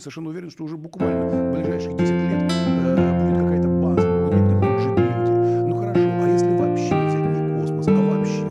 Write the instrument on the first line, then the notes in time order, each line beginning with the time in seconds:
nylon-string guitar
1.00 F2 C4 E4 A4
1.32 C4
1.64 A4
1.99 F3
2.32 D4
2.49 E4
2.66 C4
2.97 F2 F3 C4 F4
3.32 C4
3.97 F2 A4
4.31 G2
4.62 A2 G4
4.97 A#2 F4
5.95 F3 F4
6.59 D4
6.91 D#3 G4
7.25 A#3
7.87 G3 A4
8.21 A#3